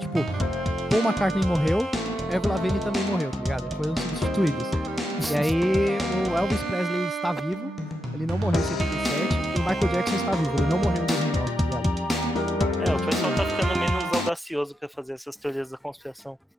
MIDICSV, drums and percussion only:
0, 0, Header, 1, 2, 480
1, 0, Start_track
1, 0, Tempo, 508475
1, 381, Time_signature, 4, 2, 24, 8
1, 13494, End_track
2, 0, Start_track
2, 0, Title_t, "Drums"
2, 22, Note_on_c, 9, 47, 57
2, 116, Note_off_c, 9, 47, 0
2, 144, Note_on_c, 9, 45, 81
2, 238, Note_off_c, 9, 45, 0
2, 261, Note_on_c, 9, 43, 83
2, 355, Note_off_c, 9, 43, 0
2, 377, Note_on_c, 9, 42, 79
2, 380, Note_on_c, 9, 36, 103
2, 472, Note_off_c, 9, 42, 0
2, 475, Note_off_c, 9, 36, 0
2, 501, Note_on_c, 9, 42, 48
2, 595, Note_off_c, 9, 42, 0
2, 622, Note_on_c, 9, 36, 86
2, 623, Note_on_c, 9, 42, 62
2, 716, Note_off_c, 9, 36, 0
2, 717, Note_off_c, 9, 42, 0
2, 740, Note_on_c, 9, 42, 48
2, 835, Note_off_c, 9, 42, 0
2, 860, Note_on_c, 9, 42, 76
2, 864, Note_on_c, 9, 38, 114
2, 954, Note_off_c, 9, 42, 0
2, 958, Note_off_c, 9, 38, 0
2, 980, Note_on_c, 9, 42, 49
2, 1074, Note_off_c, 9, 42, 0
2, 1104, Note_on_c, 9, 42, 68
2, 1199, Note_off_c, 9, 42, 0
2, 1227, Note_on_c, 9, 42, 51
2, 1321, Note_off_c, 9, 42, 0
2, 1340, Note_on_c, 9, 36, 90
2, 1344, Note_on_c, 9, 42, 90
2, 1435, Note_off_c, 9, 36, 0
2, 1438, Note_off_c, 9, 42, 0
2, 1466, Note_on_c, 9, 42, 52
2, 1560, Note_off_c, 9, 42, 0
2, 1581, Note_on_c, 9, 42, 70
2, 1582, Note_on_c, 9, 36, 91
2, 1676, Note_off_c, 9, 42, 0
2, 1677, Note_off_c, 9, 36, 0
2, 1699, Note_on_c, 9, 42, 53
2, 1794, Note_off_c, 9, 42, 0
2, 1823, Note_on_c, 9, 38, 94
2, 1825, Note_on_c, 9, 42, 79
2, 1918, Note_off_c, 9, 38, 0
2, 1920, Note_off_c, 9, 42, 0
2, 1943, Note_on_c, 9, 42, 42
2, 2038, Note_off_c, 9, 42, 0
2, 2067, Note_on_c, 9, 42, 59
2, 2161, Note_off_c, 9, 42, 0
2, 2184, Note_on_c, 9, 42, 47
2, 2279, Note_off_c, 9, 42, 0
2, 2301, Note_on_c, 9, 42, 78
2, 2302, Note_on_c, 9, 36, 104
2, 2395, Note_off_c, 9, 42, 0
2, 2397, Note_off_c, 9, 36, 0
2, 2425, Note_on_c, 9, 42, 47
2, 2519, Note_off_c, 9, 42, 0
2, 2542, Note_on_c, 9, 36, 83
2, 2542, Note_on_c, 9, 42, 66
2, 2637, Note_off_c, 9, 36, 0
2, 2637, Note_off_c, 9, 42, 0
2, 2658, Note_on_c, 9, 42, 51
2, 2753, Note_off_c, 9, 42, 0
2, 2779, Note_on_c, 9, 42, 79
2, 2783, Note_on_c, 9, 38, 114
2, 2873, Note_off_c, 9, 42, 0
2, 2877, Note_off_c, 9, 38, 0
2, 2898, Note_on_c, 9, 42, 53
2, 2992, Note_off_c, 9, 42, 0
2, 3023, Note_on_c, 9, 42, 65
2, 3117, Note_off_c, 9, 42, 0
2, 3144, Note_on_c, 9, 42, 53
2, 3238, Note_off_c, 9, 42, 0
2, 3261, Note_on_c, 9, 36, 93
2, 3262, Note_on_c, 9, 42, 96
2, 3355, Note_off_c, 9, 36, 0
2, 3356, Note_off_c, 9, 42, 0
2, 3385, Note_on_c, 9, 42, 53
2, 3479, Note_off_c, 9, 42, 0
2, 3502, Note_on_c, 9, 42, 67
2, 3596, Note_off_c, 9, 42, 0
2, 3621, Note_on_c, 9, 42, 55
2, 3715, Note_off_c, 9, 42, 0
2, 3744, Note_on_c, 9, 38, 96
2, 3745, Note_on_c, 9, 42, 81
2, 3838, Note_off_c, 9, 38, 0
2, 3840, Note_off_c, 9, 42, 0
2, 3861, Note_on_c, 9, 42, 44
2, 3956, Note_off_c, 9, 42, 0
2, 3982, Note_on_c, 9, 36, 88
2, 3982, Note_on_c, 9, 42, 59
2, 4076, Note_off_c, 9, 36, 0
2, 4077, Note_off_c, 9, 42, 0
2, 4099, Note_on_c, 9, 42, 45
2, 4193, Note_off_c, 9, 42, 0
2, 4220, Note_on_c, 9, 42, 82
2, 4314, Note_off_c, 9, 42, 0
2, 4342, Note_on_c, 9, 42, 49
2, 4437, Note_off_c, 9, 42, 0
2, 4460, Note_on_c, 9, 42, 65
2, 4462, Note_on_c, 9, 36, 90
2, 4554, Note_off_c, 9, 42, 0
2, 4556, Note_off_c, 9, 36, 0
2, 4577, Note_on_c, 9, 42, 51
2, 4672, Note_off_c, 9, 42, 0
2, 4697, Note_on_c, 9, 42, 83
2, 4701, Note_on_c, 9, 38, 106
2, 4791, Note_off_c, 9, 42, 0
2, 4796, Note_off_c, 9, 38, 0
2, 4815, Note_on_c, 9, 42, 50
2, 4910, Note_off_c, 9, 42, 0
2, 4943, Note_on_c, 9, 42, 65
2, 5038, Note_off_c, 9, 42, 0
2, 5065, Note_on_c, 9, 42, 54
2, 5160, Note_off_c, 9, 42, 0
2, 5181, Note_on_c, 9, 36, 93
2, 5182, Note_on_c, 9, 42, 95
2, 5275, Note_off_c, 9, 36, 0
2, 5276, Note_off_c, 9, 42, 0
2, 5303, Note_on_c, 9, 42, 48
2, 5398, Note_off_c, 9, 42, 0
2, 5420, Note_on_c, 9, 42, 66
2, 5423, Note_on_c, 9, 36, 91
2, 5515, Note_off_c, 9, 42, 0
2, 5518, Note_off_c, 9, 36, 0
2, 5538, Note_on_c, 9, 42, 52
2, 5633, Note_off_c, 9, 42, 0
2, 5661, Note_on_c, 9, 38, 89
2, 5663, Note_on_c, 9, 42, 77
2, 5756, Note_off_c, 9, 38, 0
2, 5757, Note_off_c, 9, 42, 0
2, 5779, Note_on_c, 9, 42, 45
2, 5873, Note_off_c, 9, 42, 0
2, 5901, Note_on_c, 9, 42, 60
2, 5995, Note_off_c, 9, 42, 0
2, 6015, Note_on_c, 9, 42, 44
2, 6110, Note_off_c, 9, 42, 0
2, 6138, Note_on_c, 9, 38, 83
2, 6141, Note_on_c, 9, 36, 95
2, 6233, Note_off_c, 9, 38, 0
2, 6235, Note_off_c, 9, 36, 0
2, 7103, Note_on_c, 9, 48, 50
2, 7198, Note_off_c, 9, 48, 0
2, 7345, Note_on_c, 9, 47, 67
2, 7439, Note_off_c, 9, 47, 0
2, 7466, Note_on_c, 9, 47, 62
2, 7560, Note_off_c, 9, 47, 0
2, 7588, Note_on_c, 9, 45, 81
2, 7683, Note_off_c, 9, 45, 0
2, 7826, Note_on_c, 9, 43, 92
2, 7921, Note_off_c, 9, 43, 0
2, 7947, Note_on_c, 9, 43, 87
2, 8041, Note_off_c, 9, 43, 0
2, 8066, Note_on_c, 9, 36, 110
2, 8066, Note_on_c, 9, 42, 87
2, 8066, Note_on_c, 9, 49, 94
2, 8160, Note_off_c, 9, 36, 0
2, 8160, Note_off_c, 9, 42, 0
2, 8161, Note_off_c, 9, 49, 0
2, 8189, Note_on_c, 9, 42, 50
2, 8283, Note_off_c, 9, 42, 0
2, 8306, Note_on_c, 9, 36, 93
2, 8306, Note_on_c, 9, 42, 69
2, 8400, Note_off_c, 9, 36, 0
2, 8401, Note_off_c, 9, 42, 0
2, 8423, Note_on_c, 9, 42, 53
2, 8518, Note_off_c, 9, 42, 0
2, 8544, Note_on_c, 9, 42, 85
2, 8545, Note_on_c, 9, 54, 89
2, 8548, Note_on_c, 9, 38, 121
2, 8639, Note_off_c, 9, 42, 0
2, 8640, Note_off_c, 9, 54, 0
2, 8643, Note_off_c, 9, 38, 0
2, 8662, Note_on_c, 9, 42, 57
2, 8756, Note_off_c, 9, 42, 0
2, 8784, Note_on_c, 9, 36, 91
2, 8787, Note_on_c, 9, 42, 68
2, 8879, Note_off_c, 9, 36, 0
2, 8882, Note_off_c, 9, 42, 0
2, 8909, Note_on_c, 9, 42, 58
2, 9004, Note_off_c, 9, 42, 0
2, 9024, Note_on_c, 9, 36, 99
2, 9026, Note_on_c, 9, 42, 102
2, 9118, Note_off_c, 9, 36, 0
2, 9120, Note_off_c, 9, 42, 0
2, 9147, Note_on_c, 9, 42, 57
2, 9241, Note_off_c, 9, 42, 0
2, 9266, Note_on_c, 9, 36, 97
2, 9266, Note_on_c, 9, 42, 77
2, 9360, Note_off_c, 9, 36, 0
2, 9361, Note_off_c, 9, 42, 0
2, 9384, Note_on_c, 9, 42, 61
2, 9478, Note_off_c, 9, 42, 0
2, 9503, Note_on_c, 9, 54, 63
2, 9504, Note_off_c, 9, 54, 0
2, 9504, Note_on_c, 9, 54, 76
2, 9506, Note_on_c, 9, 38, 99
2, 9508, Note_on_c, 9, 42, 83
2, 9598, Note_off_c, 9, 54, 0
2, 9600, Note_off_c, 9, 38, 0
2, 9602, Note_off_c, 9, 42, 0
2, 9624, Note_on_c, 9, 42, 49
2, 9718, Note_off_c, 9, 42, 0
2, 9747, Note_on_c, 9, 46, 64
2, 9841, Note_off_c, 9, 46, 0
2, 9862, Note_on_c, 9, 42, 50
2, 9957, Note_off_c, 9, 42, 0
2, 9984, Note_on_c, 9, 36, 110
2, 9985, Note_on_c, 9, 42, 85
2, 10079, Note_off_c, 9, 36, 0
2, 10079, Note_off_c, 9, 42, 0
2, 10108, Note_on_c, 9, 42, 54
2, 10202, Note_off_c, 9, 42, 0
2, 10225, Note_on_c, 9, 36, 92
2, 10227, Note_on_c, 9, 42, 76
2, 10319, Note_off_c, 9, 36, 0
2, 10321, Note_off_c, 9, 42, 0
2, 10345, Note_on_c, 9, 42, 52
2, 10440, Note_off_c, 9, 42, 0
2, 10461, Note_on_c, 9, 54, 87
2, 10464, Note_on_c, 9, 42, 88
2, 10465, Note_off_c, 9, 54, 0
2, 10465, Note_on_c, 9, 54, 71
2, 10468, Note_on_c, 9, 38, 112
2, 10559, Note_off_c, 9, 42, 0
2, 10559, Note_off_c, 9, 54, 0
2, 10563, Note_off_c, 9, 38, 0
2, 10585, Note_on_c, 9, 42, 56
2, 10680, Note_off_c, 9, 42, 0
2, 10704, Note_on_c, 9, 36, 93
2, 10708, Note_on_c, 9, 42, 70
2, 10798, Note_off_c, 9, 36, 0
2, 10802, Note_off_c, 9, 42, 0
2, 10827, Note_on_c, 9, 42, 60
2, 10921, Note_off_c, 9, 42, 0
2, 10941, Note_on_c, 9, 36, 106
2, 10943, Note_on_c, 9, 42, 103
2, 11035, Note_off_c, 9, 36, 0
2, 11038, Note_off_c, 9, 42, 0
2, 11063, Note_on_c, 9, 42, 56
2, 11158, Note_off_c, 9, 42, 0
2, 11181, Note_on_c, 9, 42, 74
2, 11183, Note_on_c, 9, 36, 98
2, 11276, Note_off_c, 9, 42, 0
2, 11278, Note_off_c, 9, 36, 0
2, 11299, Note_on_c, 9, 42, 57
2, 11393, Note_off_c, 9, 42, 0
2, 11420, Note_on_c, 9, 54, 63
2, 11421, Note_off_c, 9, 54, 0
2, 11421, Note_on_c, 9, 54, 79
2, 11423, Note_on_c, 9, 38, 103
2, 11425, Note_on_c, 9, 42, 89
2, 11515, Note_off_c, 9, 54, 0
2, 11518, Note_off_c, 9, 38, 0
2, 11519, Note_off_c, 9, 42, 0
2, 11542, Note_on_c, 9, 42, 49
2, 11636, Note_off_c, 9, 42, 0
2, 11665, Note_on_c, 9, 46, 63
2, 11760, Note_off_c, 9, 46, 0
2, 11782, Note_on_c, 9, 42, 52
2, 11877, Note_off_c, 9, 42, 0
2, 11900, Note_on_c, 9, 42, 86
2, 11901, Note_on_c, 9, 36, 107
2, 11994, Note_off_c, 9, 42, 0
2, 11995, Note_off_c, 9, 36, 0
2, 12021, Note_on_c, 9, 42, 52
2, 12116, Note_off_c, 9, 42, 0
2, 12141, Note_on_c, 9, 42, 75
2, 12142, Note_on_c, 9, 36, 88
2, 12235, Note_off_c, 9, 42, 0
2, 12236, Note_off_c, 9, 36, 0
2, 12259, Note_on_c, 9, 42, 51
2, 12353, Note_off_c, 9, 42, 0
2, 12380, Note_on_c, 9, 42, 85
2, 12380, Note_on_c, 9, 54, 67
2, 12384, Note_off_c, 9, 54, 0
2, 12384, Note_on_c, 9, 38, 119
2, 12384, Note_on_c, 9, 54, 88
2, 12474, Note_off_c, 9, 42, 0
2, 12478, Note_off_c, 9, 54, 0
2, 12479, Note_off_c, 9, 38, 0
2, 12501, Note_on_c, 9, 42, 54
2, 12595, Note_off_c, 9, 42, 0
2, 12621, Note_on_c, 9, 36, 89
2, 12622, Note_on_c, 9, 42, 68
2, 12715, Note_off_c, 9, 36, 0
2, 12716, Note_off_c, 9, 42, 0
2, 12742, Note_on_c, 9, 42, 61
2, 12836, Note_off_c, 9, 42, 0
2, 12857, Note_on_c, 9, 42, 103
2, 12858, Note_on_c, 9, 36, 97
2, 12951, Note_off_c, 9, 42, 0
2, 12953, Note_off_c, 9, 36, 0
2, 12980, Note_on_c, 9, 42, 56
2, 13074, Note_off_c, 9, 42, 0
2, 13099, Note_on_c, 9, 42, 72
2, 13101, Note_on_c, 9, 36, 93
2, 13194, Note_off_c, 9, 42, 0
2, 13196, Note_off_c, 9, 36, 0
2, 13221, Note_on_c, 9, 42, 58
2, 13315, Note_off_c, 9, 42, 0
2, 13338, Note_on_c, 9, 54, 79
2, 13341, Note_off_c, 9, 54, 0
2, 13341, Note_on_c, 9, 54, 65
2, 13344, Note_on_c, 9, 38, 100
2, 13346, Note_on_c, 9, 42, 85
2, 13436, Note_off_c, 9, 54, 0
2, 13438, Note_off_c, 9, 38, 0
2, 13440, Note_off_c, 9, 42, 0
2, 13463, Note_on_c, 9, 42, 47
2, 13494, Note_off_c, 9, 42, 0
2, 13494, End_track
0, 0, End_of_file